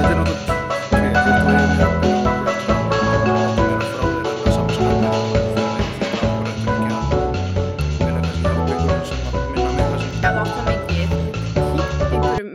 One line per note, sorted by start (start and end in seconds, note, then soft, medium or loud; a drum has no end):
0.00 0.28 E2 loud
0.00 0.23 G#3 medium
0.00 0.23 B3 medium
0.00 0.24 E4 medium
0.00 0.44 B4 medium
0.00 0.45 E5 medium
0.00 kick loud
0.00 closed hi-hat medium
0.04 cowbell loud
0.26 cross-stick loud
0.26 closed hi-hat medium
0.26 cowbell medium
0.38 closed hi-hat medium
0.48 0.69 B4 medium
0.48 0.69 E5 loud
0.48 kick medium
0.48 closed hi-hat medium
0.70 0.90 C#5 medium
0.70 0.92 E5 loud
0.70 closed hi-hat medium
0.70 cowbell medium
0.82 closed hi-hat medium
0.91 1.18 E1 loud
0.91 1.12 G#3 medium
0.91 1.12 B3 medium
0.91 1.12 E4 medium
0.91 1.13 E5 medium
0.91 1.16 G#5 loud
0.91 kick loud
0.91 closed hi-hat medium
0.91 cowbell medium
1.15 1.22 D5 medium
1.15 1.23 F#5 loud
1.15 cross-stick loud
1.15 closed hi-hat loud
1.25 1.34 E1 loud
1.25 1.39 G#3 medium
1.25 1.39 B3 medium
1.25 1.39 E4 medium
1.25 1.30 F#5 loud
1.25 closed hi-hat medium
1.31 1.37 F#5 loud
1.37 2.04 E2 loud
1.37 1.45 F#5 medium
1.37 kick medium
1.37 closed hi-hat medium
1.37 cowbell medium
1.46 1.80 G#3 medium
1.46 1.81 B3 medium
1.46 1.81 C#4 medium
1.46 1.52 F#5 medium
1.46 cross-stick medium
1.53 1.60 F#5 medium
1.58 1.68 F#5 medium
1.58 closed hi-hat loud
1.58 cowbell medium
1.69 1.76 F#5 medium
1.69 closed hi-hat medium
1.80 2.23 B4 medium
1.80 2.24 E5 loud
1.80 kick loud
1.80 closed hi-hat medium
1.80 cowbell loud
2.02 2.42 G#3 medium
2.02 2.43 B3 medium
2.02 2.43 F#4 medium
2.02 cross-stick loud
2.02 closed hi-hat loud
2.02 cowbell medium
2.15 closed hi-hat medium
2.25 2.35 B4 medium
2.25 2.35 E5 loud
2.25 kick loud
2.25 closed hi-hat medium
2.46 2.68 C#5 medium
2.46 2.68 E5 loud
2.46 closed hi-hat medium
2.46 cowbell medium
2.59 closed hi-hat medium
2.67 2.95 A1 loud
2.67 2.88 A3 medium
2.67 2.89 C#4 medium
2.67 2.89 E4 medium
2.67 2.89 C#5 medium
2.67 2.92 E5 loud
2.67 kick loud
2.67 closed hi-hat medium
2.67 cowbell medium
2.90 2.99 A4 medium
2.90 2.97 C#5 loud
2.90 cross-stick loud
2.90 closed hi-hat loud
2.98 3.15 A3 medium
2.98 3.15 C#4 medium
2.98 3.15 E4 medium
2.98 3.06 C#5 medium
3.03 3.11 A1 medium
3.03 3.13 C#5 loud
3.03 closed hi-hat medium
3.13 3.81 A2 loud
3.13 3.21 C#5 medium
3.13 kick loud
3.13 closed hi-hat medium
3.13 cowbell medium
3.22 3.77 A3 medium
3.22 3.77 C#4 medium
3.22 3.78 F#4 medium
3.22 3.28 C#5 medium
3.22 cross-stick medium
3.29 3.35 C#5 medium
3.35 3.43 C#5 medium
3.35 closed hi-hat medium
3.35 cowbell medium
3.45 3.51 C#5 medium
3.45 closed hi-hat medium
3.58 4.00 E4 medium
3.58 4.00 B4 loud
3.58 kick loud
3.58 closed hi-hat medium
3.58 cowbell medium
3.80 cross-stick loud
3.80 closed hi-hat medium
3.80 cowbell medium
3.92 closed hi-hat medium
4.01 4.23 E4 medium
4.01 4.24 B4 medium
4.01 kick medium
4.01 closed hi-hat medium
4.24 4.32 F#4 medium
4.24 4.32 A4 medium
4.24 closed hi-hat medium
4.24 cowbell medium
4.33 4.39 A4 medium
4.33 closed hi-hat medium
4.40 4.46 A4 medium
4.45 4.72 A1 loud
4.45 4.66 A3 medium
4.45 4.66 C#4 medium
4.45 4.66 E4 medium
4.45 4.54 A4 medium
4.45 kick loud
4.45 closed hi-hat medium
4.45 cowbell loud
4.55 4.61 A4 medium
4.63 4.67 A4 soft
4.69 4.75 A4 medium
4.69 cross-stick loud
4.69 closed hi-hat medium
4.77 4.88 A1 medium
4.77 4.92 A3 medium
4.77 4.92 C#4 medium
4.77 4.93 F#4 medium
4.77 4.84 A4 medium
4.77 closed hi-hat medium
4.85 4.91 A4 medium
4.90 5.58 A2 loud
4.90 4.98 A4 medium
4.90 kick loud
4.90 closed hi-hat medium
4.90 cowbell medium
4.99 5.34 A3 medium
4.99 5.34 C#4 medium
4.99 5.35 E4 medium
4.99 5.05 A4 medium
4.99 cross-stick medium
5.06 5.13 A4 soft
5.12 5.22 A4 medium
5.12 closed hi-hat loud
5.12 cowbell medium
5.23 5.29 A4 soft
5.23 closed hi-hat medium
5.31 5.35 A4 medium
5.35 5.44 A4 medium
5.35 kick loud
5.35 closed hi-hat medium
5.35 cowbell loud
5.45 5.50 A4 medium
5.51 5.58 A4 medium
5.56 5.96 A3 medium
5.56 5.97 C#4 medium
5.56 5.97 E4 medium
5.56 5.67 A4 medium
5.56 cross-stick loud
5.56 closed hi-hat medium
5.56 cowbell medium
5.69 closed hi-hat medium
5.79 kick medium
5.79 snare medium
6.01 snare medium
6.01 cowbell medium
6.13 snare loud
6.21 6.49 A2 medium
6.21 6.56 A3 medium
6.21 6.57 C#4 medium
6.21 6.57 E4 medium
6.21 kick loud
6.21 closed hi-hat medium
6.21 cowbell medium
6.45 cross-stick medium
6.45 closed hi-hat medium
6.57 6.91 A2 medium
6.57 closed hi-hat medium
6.67 7.09 B4 loud
6.67 kick medium
6.67 closed hi-hat medium
6.67 cowbell medium
6.78 6.85 A3 medium
6.78 6.85 C#4 medium
6.78 6.85 E4 medium
6.89 7.12 A3 medium
6.89 7.12 C#4 medium
6.89 7.12 E4 medium
6.89 closed hi-hat medium
7.01 7.09 C#2 medium
7.01 closed hi-hat medium
7.11 7.29 B1 medium
7.11 7.83 B3 medium
7.11 7.83 D4 medium
7.11 7.83 F#4 medium
7.11 7.56 A4 medium
7.11 kick loud
7.11 closed hi-hat medium
7.11 cowbell medium
7.34 7.68 F#2 medium
7.34 cross-stick medium
7.34 closed hi-hat medium
7.45 closed hi-hat medium
7.56 7.98 A4 medium
7.56 kick medium
7.56 closed hi-hat medium
7.56 cowbell medium
7.78 7.95 D2 medium
7.78 cross-stick medium
7.78 closed hi-hat medium
7.91 closed hi-hat medium
7.99 8.27 E2 medium
7.99 8.34 B3 medium
7.99 8.34 E4 medium
7.99 8.35 A4 medium
7.99 kick loud
7.99 closed hi-hat medium
7.99 cowbell medium
8.23 cross-stick medium
8.23 closed hi-hat medium
8.34 8.68 E2 medium
8.34 closed hi-hat medium
8.44 8.91 D5 loud
8.44 kick medium
8.44 closed hi-hat medium
8.44 cowbell medium
8.55 8.63 B3 medium
8.55 8.63 E4 medium
8.55 8.63 A4 medium
8.67 9.21 B3 medium
8.67 9.21 E4 medium
8.67 9.22 G#4 medium
8.67 closed hi-hat medium
8.79 8.96 E2 medium
8.79 closed hi-hat medium
8.88 9.35 C#5 medium
8.88 kick loud
8.88 closed hi-hat medium
8.88 cowbell medium
9.11 9.46 B1 medium
9.11 cross-stick medium
9.11 closed hi-hat medium
9.24 closed hi-hat medium
9.33 9.75 B4 medium
9.33 kick medium
9.33 closed hi-hat medium
9.33 cowbell medium
9.55 9.73 B1 medium
9.55 9.70 B3 medium
9.55 9.70 E4 medium
9.55 9.70 F#4 medium
9.55 cross-stick medium
9.55 closed hi-hat medium
9.68 closed hi-hat medium
9.78 10.05 A1 medium
9.78 10.12 C#4 medium
9.78 10.13 E4 medium
9.78 10.13 A4 medium
9.78 kick loud
9.78 closed hi-hat medium
9.78 cowbell medium
10.00 cross-stick medium
10.00 closed hi-hat medium
10.12 10.46 A1 medium
10.12 closed hi-hat medium
10.23 10.65 F#5 medium
10.23 kick medium
10.23 closed hi-hat medium
10.23 cowbell medium
10.34 10.41 C#4 medium
10.34 10.41 E4 medium
10.34 10.42 A4 medium
10.45 10.99 C#4 medium
10.45 10.99 E4 medium
10.45 10.99 A4 medium
10.45 closed hi-hat medium
10.56 10.74 A1 medium
10.56 closed hi-hat medium
10.66 11.13 E5 medium
10.66 kick loud
10.66 closed hi-hat medium
10.66 cowbell medium
10.89 11.24 E2 medium
10.89 cross-stick medium
10.89 closed hi-hat medium
11.01 closed hi-hat medium
11.11 11.53 A4 medium
11.11 kick medium
11.11 closed hi-hat medium
11.11 cowbell medium
11.34 11.51 A1 medium
11.34 cross-stick medium
11.34 closed hi-hat medium
11.46 closed hi-hat medium
11.55 11.82 D2 loud
11.55 11.90 D4 medium
11.55 11.90 F#4 medium
11.55 11.91 A4 medium
11.55 kick loud
11.55 closed hi-hat medium
11.55 cowbell medium
11.78 12.01 C#5 medium
11.78 cross-stick medium
11.78 closed hi-hat medium
11.90 12.24 D2 medium
11.90 closed hi-hat medium
12.00 12.11 D5 medium
12.00 kick medium
12.00 closed hi-hat medium
12.00 cowbell medium
12.12 12.18 D4 medium
12.12 12.19 F#4 medium
12.12 12.19 A4 medium
12.22 12.38 D4 medium
12.22 12.38 F#4 medium
12.22 12.38 B4 medium
12.22 closed hi-hat medium
12.34 12.38 D2 medium
12.34 closed hi-hat medium